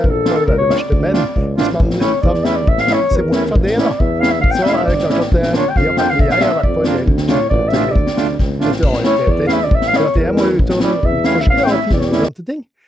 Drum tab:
CC |--------|--------|--------|--------|
SD |--o---oo|--o---oo|-oo--oo-|-oo---o-|
BD |o---o---|o---o---|o---o---|o---o---|

CC |--------|--------|--------|--------|
SD |-ooo--o-|-oo-oooo|-oo-o-oo|-ooo--oo|
BD |o---o---|o---o---|o---o---|o---o---|

CC |--------|--------|x-------|--------|
SD |-oo---o-|-oo-o-oo|-ooo--oo|-oo---o-|
BD |o---o---|o---o---|o---o---|o---o---|

CC |--------|--------|
SD |-oo---oo|-oo-oooo|
BD |o---o---|o---o---|